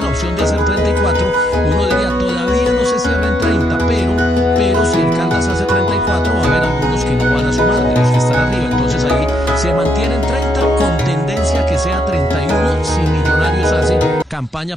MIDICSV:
0, 0, Header, 1, 6, 480
1, 0, Start_track
1, 0, Key_signature, 4, "major"
1, 0, Tempo, 756620
1, 249, Time_signature, 4, 2, 24, 8
1, 9022, End_track
2, 0, Start_track
2, 0, Title_t, "Mandolin"
2, 0, Program_c, 0, 25
2, 0, Note_on_c, 0, 56, 80
2, 0, Note_on_c, 0, 63, 59
2, 0, Note_on_c, 0, 73, 59
2, 5, Note_on_c, 0, 76, 61
2, 118, Note_off_c, 0, 63, 0
2, 126, Note_on_c, 0, 63, 52
2, 235, Note_off_c, 0, 56, 0
2, 243, Note_on_c, 0, 56, 82
2, 295, Note_off_c, 0, 63, 0
2, 295, Note_off_c, 0, 76, 0
2, 296, Note_off_c, 0, 73, 0
2, 363, Note_on_c, 0, 71, 56
2, 484, Note_on_c, 0, 63, 59
2, 602, Note_off_c, 0, 71, 0
2, 604, Note_on_c, 0, 71, 56
2, 717, Note_off_c, 0, 63, 0
2, 725, Note_on_c, 0, 63, 65
2, 843, Note_off_c, 0, 71, 0
2, 845, Note_on_c, 0, 71, 57
2, 964, Note_on_c, 0, 80, 64
2, 1078, Note_off_c, 0, 63, 0
2, 1086, Note_on_c, 0, 63, 56
2, 1203, Note_off_c, 0, 56, 0
2, 1206, Note_on_c, 0, 59, 82
2, 1255, Note_off_c, 0, 80, 0
2, 1256, Note_off_c, 0, 63, 0
2, 1323, Note_off_c, 0, 71, 0
2, 1326, Note_on_c, 0, 73, 52
2, 1447, Note_on_c, 0, 66, 62
2, 1559, Note_off_c, 0, 73, 0
2, 1566, Note_on_c, 0, 73, 59
2, 1684, Note_off_c, 0, 66, 0
2, 1687, Note_on_c, 0, 66, 63
2, 1802, Note_off_c, 0, 73, 0
2, 1810, Note_on_c, 0, 73, 61
2, 1931, Note_on_c, 0, 78, 63
2, 2047, Note_off_c, 0, 66, 0
2, 2050, Note_on_c, 0, 66, 56
2, 2170, Note_off_c, 0, 59, 0
2, 2172, Note_on_c, 0, 56, 85
2, 2173, Note_off_c, 0, 78, 0
2, 2175, Note_on_c, 0, 78, 75
2, 2218, Note_off_c, 0, 73, 0
2, 2409, Note_off_c, 0, 66, 0
2, 2411, Note_on_c, 0, 64, 59
2, 2649, Note_off_c, 0, 78, 0
2, 2649, Note_on_c, 0, 78, 72
2, 2888, Note_off_c, 0, 78, 0
2, 2891, Note_on_c, 0, 69, 62
2, 3009, Note_off_c, 0, 69, 0
2, 3009, Note_on_c, 0, 71, 53
2, 3123, Note_off_c, 0, 64, 0
2, 3130, Note_on_c, 0, 64, 74
2, 3368, Note_on_c, 0, 78, 68
2, 3601, Note_off_c, 0, 71, 0
2, 3609, Note_on_c, 0, 71, 70
2, 3847, Note_off_c, 0, 71, 0
2, 3850, Note_off_c, 0, 78, 0
2, 3850, Note_on_c, 0, 78, 71
2, 4085, Note_off_c, 0, 56, 0
2, 4088, Note_on_c, 0, 56, 85
2, 4092, Note_off_c, 0, 78, 0
2, 4092, Note_on_c, 0, 78, 76
2, 4139, Note_off_c, 0, 64, 0
2, 4331, Note_on_c, 0, 63, 64
2, 4563, Note_off_c, 0, 78, 0
2, 4571, Note_on_c, 0, 78, 78
2, 4811, Note_on_c, 0, 71, 69
2, 5047, Note_off_c, 0, 63, 0
2, 5050, Note_on_c, 0, 63, 77
2, 5283, Note_off_c, 0, 78, 0
2, 5291, Note_on_c, 0, 78, 73
2, 5521, Note_off_c, 0, 71, 0
2, 5529, Note_on_c, 0, 71, 67
2, 5767, Note_off_c, 0, 56, 0
2, 5769, Note_on_c, 0, 56, 84
2, 5818, Note_off_c, 0, 71, 0
2, 5819, Note_off_c, 0, 78, 0
2, 6007, Note_off_c, 0, 56, 0
2, 6009, Note_on_c, 0, 56, 92
2, 6014, Note_on_c, 0, 76, 76
2, 6033, Note_off_c, 0, 63, 0
2, 6493, Note_off_c, 0, 76, 0
2, 6732, Note_on_c, 0, 73, 65
2, 7210, Note_on_c, 0, 76, 72
2, 7441, Note_off_c, 0, 73, 0
2, 7449, Note_on_c, 0, 73, 70
2, 7683, Note_off_c, 0, 76, 0
2, 7691, Note_on_c, 0, 76, 70
2, 7929, Note_off_c, 0, 56, 0
2, 7931, Note_off_c, 0, 76, 0
2, 7931, Note_on_c, 0, 56, 89
2, 7935, Note_on_c, 0, 80, 71
2, 7978, Note_off_c, 0, 73, 0
2, 8170, Note_on_c, 0, 63, 61
2, 8407, Note_off_c, 0, 80, 0
2, 8409, Note_on_c, 0, 78, 75
2, 8529, Note_off_c, 0, 78, 0
2, 8529, Note_on_c, 0, 80, 57
2, 8649, Note_on_c, 0, 71, 64
2, 8882, Note_off_c, 0, 63, 0
2, 8890, Note_on_c, 0, 63, 76
2, 9022, Note_off_c, 0, 56, 0
2, 9022, Note_off_c, 0, 63, 0
2, 9022, Note_off_c, 0, 71, 0
2, 9022, Note_off_c, 0, 80, 0
2, 9022, End_track
3, 0, Start_track
3, 0, Title_t, "Felt piano"
3, 0, Program_c, 1, 0
3, 0, Control_c, 1, 64, 127
3, 0, Note_on_c, 1, 61, 82
3, 0, Note_on_c, 1, 64, 71
3, 0, Note_on_c, 1, 68, 72
3, 0, Note_on_c, 1, 75, 85
3, 243, Note_on_c, 1, 59, 81
3, 247, Note_on_c, 1, 63, 77
3, 253, Note_off_c, 1, 68, 0
3, 253, Note_on_c, 1, 68, 74
3, 256, Note_off_c, 1, 75, 0
3, 256, Note_on_c, 1, 75, 90
3, 257, Control_c, 1, 64, 0
3, 258, Note_off_c, 1, 61, 0
3, 261, Note_off_c, 1, 64, 0
3, 349, Control_c, 1, 64, 127
3, 470, Note_off_c, 1, 59, 0
3, 473, Note_off_c, 1, 63, 0
3, 478, Note_off_c, 1, 68, 0
3, 479, Note_on_c, 1, 59, 85
3, 480, Note_off_c, 1, 75, 0
3, 482, Note_on_c, 1, 63, 80
3, 488, Note_on_c, 1, 68, 77
3, 493, Note_on_c, 1, 75, 92
3, 939, Note_off_c, 1, 59, 0
3, 941, Note_off_c, 1, 63, 0
3, 944, Note_off_c, 1, 68, 0
3, 946, Note_off_c, 1, 75, 0
3, 964, Note_on_c, 1, 59, 83
3, 967, Note_on_c, 1, 63, 71
3, 973, Note_on_c, 1, 68, 71
3, 977, Note_on_c, 1, 75, 86
3, 1195, Note_off_c, 1, 59, 0
3, 1205, Note_on_c, 1, 59, 84
3, 1208, Note_on_c, 1, 61, 79
3, 1209, Note_off_c, 1, 63, 0
3, 1210, Note_on_c, 1, 66, 81
3, 1211, Note_off_c, 1, 68, 0
3, 1213, Note_off_c, 1, 75, 0
3, 1216, Note_on_c, 1, 73, 99
3, 1219, Control_c, 1, 64, 0
3, 1319, Control_c, 1, 64, 127
3, 2117, Note_off_c, 1, 59, 0
3, 2119, Note_off_c, 1, 61, 0
3, 2120, Note_off_c, 1, 66, 0
3, 2123, Note_off_c, 1, 73, 0
3, 2166, Note_on_c, 1, 59, 86
3, 2168, Note_on_c, 1, 64, 83
3, 2172, Note_on_c, 1, 66, 81
3, 2175, Note_on_c, 1, 68, 82
3, 2178, Note_on_c, 1, 76, 96
3, 2179, Control_c, 1, 64, 0
3, 2276, Control_c, 1, 64, 127
3, 2850, Note_off_c, 1, 59, 0
3, 2852, Note_off_c, 1, 64, 0
3, 2854, Note_off_c, 1, 66, 0
3, 2855, Note_off_c, 1, 68, 0
3, 2857, Note_off_c, 1, 76, 0
3, 2885, Note_on_c, 1, 59, 85
3, 2889, Note_on_c, 1, 64, 75
3, 2892, Note_on_c, 1, 66, 78
3, 2895, Note_on_c, 1, 68, 81
3, 2896, Note_on_c, 1, 76, 93
3, 2995, Note_off_c, 1, 59, 0
3, 2998, Note_off_c, 1, 64, 0
3, 3003, Note_off_c, 1, 66, 0
3, 3005, Note_on_c, 1, 59, 90
3, 3006, Note_off_c, 1, 68, 0
3, 3007, Note_off_c, 1, 76, 0
3, 3008, Note_on_c, 1, 64, 76
3, 3012, Note_on_c, 1, 66, 79
3, 3016, Note_on_c, 1, 68, 80
3, 3017, Note_on_c, 1, 76, 93
3, 3607, Note_on_c, 1, 85, 62
3, 3612, Note_on_c, 1, 80, 58
3, 3614, Note_off_c, 1, 76, 0
3, 3723, Note_off_c, 1, 85, 0
3, 3726, Note_off_c, 1, 80, 0
3, 3729, Note_on_c, 1, 83, 76
3, 3733, Note_on_c, 1, 78, 64
3, 3844, Note_off_c, 1, 83, 0
3, 3845, Note_on_c, 1, 80, 77
3, 3846, Note_off_c, 1, 78, 0
3, 3851, Note_on_c, 1, 75, 65
3, 3917, Note_off_c, 1, 59, 0
3, 3919, Note_off_c, 1, 64, 0
3, 3921, Note_off_c, 1, 66, 0
3, 3923, Note_off_c, 1, 68, 0
3, 3962, Note_off_c, 1, 80, 0
3, 3965, Note_off_c, 1, 75, 0
3, 3965, Note_on_c, 1, 78, 66
3, 3971, Note_on_c, 1, 73, 52
3, 4078, Note_on_c, 1, 59, 96
3, 4081, Note_on_c, 1, 63, 86
3, 4085, Note_on_c, 1, 66, 84
3, 4090, Note_on_c, 1, 68, 86
3, 4093, Note_on_c, 1, 74, 78
3, 4098, Control_c, 1, 64, 0
3, 4133, Note_off_c, 1, 74, 0
3, 4133, Note_on_c, 1, 75, 105
3, 4196, Note_off_c, 1, 78, 0
3, 4199, Note_off_c, 1, 73, 0
3, 4204, Control_c, 1, 64, 127
3, 4767, Note_off_c, 1, 59, 0
3, 4768, Note_off_c, 1, 63, 0
3, 4770, Note_off_c, 1, 66, 0
3, 4772, Note_off_c, 1, 68, 0
3, 4794, Note_off_c, 1, 75, 0
3, 4800, Note_on_c, 1, 59, 88
3, 4804, Note_on_c, 1, 63, 76
3, 4808, Note_on_c, 1, 66, 75
3, 4812, Note_on_c, 1, 68, 77
3, 4814, Note_on_c, 1, 75, 94
3, 4915, Note_off_c, 1, 59, 0
3, 4916, Note_off_c, 1, 63, 0
3, 4919, Note_off_c, 1, 66, 0
3, 4923, Note_off_c, 1, 68, 0
3, 4925, Note_on_c, 1, 59, 88
3, 4926, Note_on_c, 1, 63, 83
3, 4927, Note_off_c, 1, 75, 0
3, 4929, Note_on_c, 1, 66, 82
3, 4933, Note_on_c, 1, 68, 83
3, 4936, Note_on_c, 1, 73, 75
3, 4975, Note_off_c, 1, 73, 0
3, 4978, Note_on_c, 1, 75, 103
3, 5289, Note_on_c, 1, 80, 75
3, 5514, Note_off_c, 1, 80, 0
3, 5535, Note_on_c, 1, 78, 81
3, 5756, Note_off_c, 1, 78, 0
3, 5766, Note_on_c, 1, 61, 96
3, 5767, Note_off_c, 1, 68, 0
3, 5768, Note_off_c, 1, 59, 0
3, 5768, Note_off_c, 1, 63, 0
3, 5768, Note_off_c, 1, 75, 0
3, 5770, Note_off_c, 1, 66, 0
3, 5773, Note_on_c, 1, 64, 90
3, 5774, Note_on_c, 1, 76, 78
3, 5776, Note_on_c, 1, 68, 87
3, 5778, Note_on_c, 1, 75, 111
3, 5780, Control_c, 1, 64, 0
3, 5879, Control_c, 1, 64, 127
3, 5996, Note_off_c, 1, 76, 0
3, 6678, Note_off_c, 1, 61, 0
3, 6681, Note_off_c, 1, 64, 0
3, 6683, Note_off_c, 1, 68, 0
3, 6684, Note_off_c, 1, 75, 0
3, 6726, Note_on_c, 1, 61, 88
3, 6729, Note_on_c, 1, 63, 81
3, 6732, Note_on_c, 1, 64, 81
3, 6735, Note_on_c, 1, 68, 84
3, 6739, Note_on_c, 1, 75, 98
3, 6840, Note_off_c, 1, 61, 0
3, 6844, Note_off_c, 1, 63, 0
3, 6845, Note_off_c, 1, 64, 0
3, 6847, Note_off_c, 1, 68, 0
3, 6849, Note_off_c, 1, 75, 0
3, 6849, Note_on_c, 1, 61, 87
3, 6855, Note_on_c, 1, 64, 78
3, 6858, Note_on_c, 1, 68, 83
3, 6861, Note_on_c, 1, 75, 93
3, 7759, Note_off_c, 1, 61, 0
3, 7762, Note_off_c, 1, 64, 0
3, 7764, Note_off_c, 1, 68, 0
3, 7765, Note_off_c, 1, 75, 0
3, 7922, Note_on_c, 1, 68, 95
3, 7928, Note_on_c, 1, 71, 83
3, 7935, Note_on_c, 1, 75, 94
3, 7939, Control_c, 1, 64, 0
3, 8060, Control_c, 1, 64, 127
3, 8608, Note_off_c, 1, 68, 0
3, 8611, Note_off_c, 1, 71, 0
3, 8614, Note_off_c, 1, 75, 0
3, 8640, Note_on_c, 1, 68, 88
3, 8648, Note_on_c, 1, 71, 76
3, 8655, Note_on_c, 1, 75, 92
3, 8753, Note_off_c, 1, 68, 0
3, 8760, Note_off_c, 1, 71, 0
3, 8763, Note_on_c, 1, 68, 86
3, 8766, Note_off_c, 1, 75, 0
3, 8769, Note_on_c, 1, 71, 79
3, 8776, Note_on_c, 1, 75, 91
3, 9022, Note_off_c, 1, 68, 0
3, 9022, Note_off_c, 1, 71, 0
3, 9022, Note_off_c, 1, 75, 0
3, 9022, End_track
4, 0, Start_track
4, 0, Title_t, "Harmonium"
4, 0, Program_c, 2, 20
4, 2168, Note_on_c, 2, 59, 74
4, 2169, Note_on_c, 2, 52, 79
4, 2170, Note_on_c, 2, 68, 86
4, 2172, Note_on_c, 2, 66, 72
4, 4071, Note_off_c, 2, 52, 0
4, 4072, Note_off_c, 2, 68, 0
4, 4073, Note_off_c, 2, 66, 0
4, 4087, Note_on_c, 2, 66, 88
4, 4090, Note_on_c, 2, 56, 77
4, 5745, Note_off_c, 2, 59, 0
4, 5754, Note_off_c, 2, 56, 0
4, 5771, Note_on_c, 2, 68, 90
4, 5772, Note_on_c, 2, 49, 76
4, 5773, Note_on_c, 2, 61, 74
4, 7909, Note_off_c, 2, 68, 0
4, 7910, Note_off_c, 2, 49, 0
4, 7910, Note_off_c, 2, 61, 0
4, 7936, Note_on_c, 2, 68, 75
4, 7937, Note_on_c, 2, 51, 83
4, 7937, Note_on_c, 2, 71, 90
4, 9022, Note_off_c, 2, 51, 0
4, 9022, Note_off_c, 2, 66, 0
4, 9022, Note_off_c, 2, 68, 0
4, 9022, Note_off_c, 2, 71, 0
4, 9022, End_track
5, 0, Start_track
5, 0, Title_t, "Steel-string acoustic guitar"
5, 0, Program_c, 3, 25
5, 0, Note_on_c, 3, 49, 81
5, 0, Note_on_c, 3, 63, 56
5, 0, Note_on_c, 3, 68, 69
5, 9, Note_on_c, 3, 61, 56
5, 119, Note_off_c, 3, 63, 0
5, 126, Note_on_c, 3, 63, 56
5, 246, Note_on_c, 3, 51, 75
5, 292, Note_off_c, 3, 49, 0
5, 294, Note_off_c, 3, 68, 0
5, 296, Note_off_c, 3, 63, 0
5, 297, Note_off_c, 3, 61, 0
5, 368, Note_on_c, 3, 68, 56
5, 489, Note_on_c, 3, 71, 68
5, 605, Note_off_c, 3, 68, 0
5, 613, Note_on_c, 3, 68, 58
5, 729, Note_off_c, 3, 71, 0
5, 731, Note_on_c, 3, 71, 66
5, 843, Note_off_c, 3, 68, 0
5, 851, Note_on_c, 3, 68, 57
5, 972, Note_on_c, 3, 59, 58
5, 1084, Note_off_c, 3, 68, 0
5, 1091, Note_on_c, 3, 68, 55
5, 1209, Note_off_c, 3, 59, 0
5, 1209, Note_on_c, 3, 59, 81
5, 1257, Note_off_c, 3, 51, 0
5, 1259, Note_off_c, 3, 68, 0
5, 1332, Note_on_c, 3, 66, 59
5, 1450, Note_off_c, 3, 71, 0
5, 1453, Note_on_c, 3, 71, 64
5, 1570, Note_off_c, 3, 66, 0
5, 1572, Note_on_c, 3, 66, 56
5, 1685, Note_off_c, 3, 71, 0
5, 1688, Note_on_c, 3, 71, 70
5, 1808, Note_off_c, 3, 66, 0
5, 1811, Note_on_c, 3, 66, 53
5, 1931, Note_on_c, 3, 61, 57
5, 2046, Note_off_c, 3, 66, 0
5, 2049, Note_on_c, 3, 66, 57
5, 2171, Note_on_c, 3, 52, 83
5, 2219, Note_off_c, 3, 61, 0
5, 2285, Note_off_c, 3, 66, 0
5, 2287, Note_on_c, 3, 66, 60
5, 2406, Note_off_c, 3, 71, 0
5, 2408, Note_on_c, 3, 68, 75
5, 2529, Note_off_c, 3, 59, 0
5, 2529, Note_on_c, 3, 59, 60
5, 2652, Note_off_c, 3, 66, 0
5, 2654, Note_on_c, 3, 66, 65
5, 2766, Note_off_c, 3, 59, 0
5, 2769, Note_on_c, 3, 59, 60
5, 2889, Note_off_c, 3, 66, 0
5, 2891, Note_on_c, 3, 66, 67
5, 3006, Note_off_c, 3, 59, 0
5, 3009, Note_on_c, 3, 59, 61
5, 3123, Note_off_c, 3, 52, 0
5, 3130, Note_on_c, 3, 52, 93
5, 3245, Note_off_c, 3, 66, 0
5, 3247, Note_on_c, 3, 66, 65
5, 3365, Note_off_c, 3, 68, 0
5, 3367, Note_on_c, 3, 68, 69
5, 3486, Note_off_c, 3, 59, 0
5, 3488, Note_on_c, 3, 59, 63
5, 3604, Note_off_c, 3, 66, 0
5, 3606, Note_on_c, 3, 66, 69
5, 3726, Note_off_c, 3, 59, 0
5, 3729, Note_on_c, 3, 59, 62
5, 3847, Note_off_c, 3, 66, 0
5, 3849, Note_on_c, 3, 66, 57
5, 3961, Note_off_c, 3, 59, 0
5, 3964, Note_on_c, 3, 59, 61
5, 4081, Note_on_c, 3, 47, 86
5, 4139, Note_off_c, 3, 52, 0
5, 4206, Note_off_c, 3, 66, 0
5, 4209, Note_on_c, 3, 63, 67
5, 4325, Note_off_c, 3, 68, 0
5, 4328, Note_on_c, 3, 68, 74
5, 4445, Note_off_c, 3, 59, 0
5, 4448, Note_on_c, 3, 59, 64
5, 4564, Note_off_c, 3, 63, 0
5, 4566, Note_on_c, 3, 63, 68
5, 4679, Note_off_c, 3, 59, 0
5, 4686, Note_on_c, 3, 59, 58
5, 4806, Note_off_c, 3, 63, 0
5, 4809, Note_on_c, 3, 63, 67
5, 4922, Note_off_c, 3, 59, 0
5, 4930, Note_on_c, 3, 59, 61
5, 5040, Note_off_c, 3, 47, 0
5, 5048, Note_on_c, 3, 47, 94
5, 5162, Note_off_c, 3, 63, 0
5, 5164, Note_on_c, 3, 63, 67
5, 5282, Note_off_c, 3, 68, 0
5, 5285, Note_on_c, 3, 68, 70
5, 5401, Note_off_c, 3, 59, 0
5, 5408, Note_on_c, 3, 59, 65
5, 5524, Note_off_c, 3, 63, 0
5, 5526, Note_on_c, 3, 63, 67
5, 5643, Note_off_c, 3, 59, 0
5, 5650, Note_on_c, 3, 59, 62
5, 5768, Note_off_c, 3, 47, 0
5, 5770, Note_on_c, 3, 49, 78
5, 5819, Note_off_c, 3, 59, 0
5, 5890, Note_on_c, 3, 61, 62
5, 5909, Note_off_c, 3, 63, 0
5, 6001, Note_off_c, 3, 49, 0
5, 6009, Note_on_c, 3, 49, 88
5, 6248, Note_off_c, 3, 68, 0
5, 6250, Note_on_c, 3, 68, 72
5, 6361, Note_off_c, 3, 61, 0
5, 6369, Note_on_c, 3, 61, 65
5, 6488, Note_on_c, 3, 63, 71
5, 6604, Note_off_c, 3, 61, 0
5, 6611, Note_on_c, 3, 61, 61
5, 6726, Note_off_c, 3, 63, 0
5, 6728, Note_on_c, 3, 63, 67
5, 6846, Note_off_c, 3, 61, 0
5, 6854, Note_on_c, 3, 61, 67
5, 6965, Note_off_c, 3, 49, 0
5, 6972, Note_on_c, 3, 49, 91
5, 7209, Note_off_c, 3, 68, 0
5, 7211, Note_on_c, 3, 68, 70
5, 7319, Note_off_c, 3, 61, 0
5, 7327, Note_on_c, 3, 61, 64
5, 7346, Note_off_c, 3, 63, 0
5, 7556, Note_off_c, 3, 61, 0
5, 7564, Note_on_c, 3, 61, 58
5, 7798, Note_off_c, 3, 61, 0
5, 7806, Note_on_c, 3, 61, 61
5, 7924, Note_on_c, 3, 51, 84
5, 7976, Note_off_c, 3, 61, 0
5, 7980, Note_off_c, 3, 49, 0
5, 8045, Note_on_c, 3, 63, 63
5, 8164, Note_off_c, 3, 68, 0
5, 8167, Note_on_c, 3, 68, 73
5, 8285, Note_on_c, 3, 59, 63
5, 8398, Note_off_c, 3, 63, 0
5, 8406, Note_on_c, 3, 63, 68
5, 8524, Note_off_c, 3, 59, 0
5, 8527, Note_on_c, 3, 59, 57
5, 8638, Note_off_c, 3, 63, 0
5, 8646, Note_on_c, 3, 63, 61
5, 8766, Note_off_c, 3, 59, 0
5, 8769, Note_on_c, 3, 59, 61
5, 8879, Note_off_c, 3, 51, 0
5, 8887, Note_on_c, 3, 51, 89
5, 9002, Note_off_c, 3, 63, 0
5, 9022, Note_off_c, 3, 51, 0
5, 9022, Note_off_c, 3, 59, 0
5, 9022, Note_off_c, 3, 68, 0
5, 9022, End_track
6, 0, Start_track
6, 0, Title_t, "Analog synth bass"
6, 0, Program_c, 4, 38
6, 12, Note_on_c, 4, 37, 89
6, 208, Note_off_c, 4, 37, 0
6, 250, Note_on_c, 4, 39, 100
6, 447, Note_off_c, 4, 39, 0
6, 490, Note_on_c, 4, 39, 96
6, 785, Note_off_c, 4, 39, 0
6, 969, Note_on_c, 4, 39, 105
6, 1166, Note_off_c, 4, 39, 0
6, 1209, Note_on_c, 4, 35, 104
6, 1406, Note_off_c, 4, 35, 0
6, 1450, Note_on_c, 4, 37, 45
6, 1498, Note_off_c, 4, 37, 0
6, 1570, Note_on_c, 4, 37, 88
6, 1669, Note_off_c, 4, 37, 0
6, 1691, Note_on_c, 4, 35, 89
6, 1789, Note_off_c, 4, 35, 0
6, 1931, Note_on_c, 4, 39, 80
6, 2128, Note_off_c, 4, 39, 0
6, 2168, Note_on_c, 4, 40, 107
6, 2366, Note_off_c, 4, 40, 0
6, 2410, Note_on_c, 4, 40, 103
6, 3105, Note_off_c, 4, 40, 0
6, 3131, Note_on_c, 4, 52, 108
6, 3370, Note_on_c, 4, 40, 88
6, 3380, Note_off_c, 4, 52, 0
6, 3568, Note_off_c, 4, 40, 0
6, 3613, Note_on_c, 4, 42, 88
6, 3809, Note_off_c, 4, 42, 0
6, 3852, Note_on_c, 4, 40, 88
6, 4088, Note_on_c, 4, 35, 113
6, 4098, Note_off_c, 4, 40, 0
6, 4286, Note_off_c, 4, 35, 0
6, 4329, Note_on_c, 4, 35, 106
6, 5025, Note_off_c, 4, 35, 0
6, 5049, Note_on_c, 4, 47, 116
6, 5289, Note_on_c, 4, 35, 94
6, 5299, Note_off_c, 4, 47, 0
6, 5487, Note_off_c, 4, 35, 0
6, 5530, Note_on_c, 4, 35, 86
6, 5728, Note_off_c, 4, 35, 0
6, 5769, Note_on_c, 4, 37, 100
6, 6164, Note_off_c, 4, 37, 0
6, 6253, Note_on_c, 4, 37, 105
6, 6974, Note_on_c, 4, 49, 117
6, 6984, Note_off_c, 4, 37, 0
6, 7170, Note_off_c, 4, 49, 0
6, 7214, Note_on_c, 4, 39, 93
6, 7452, Note_on_c, 4, 37, 90
6, 7461, Note_off_c, 4, 39, 0
6, 7648, Note_off_c, 4, 37, 0
6, 7692, Note_on_c, 4, 40, 82
6, 7889, Note_off_c, 4, 40, 0
6, 7933, Note_on_c, 4, 39, 107
6, 8129, Note_off_c, 4, 39, 0
6, 8172, Note_on_c, 4, 39, 95
6, 8890, Note_on_c, 4, 51, 112
6, 8900, Note_off_c, 4, 39, 0
6, 9022, Note_off_c, 4, 51, 0
6, 9022, End_track
0, 0, End_of_file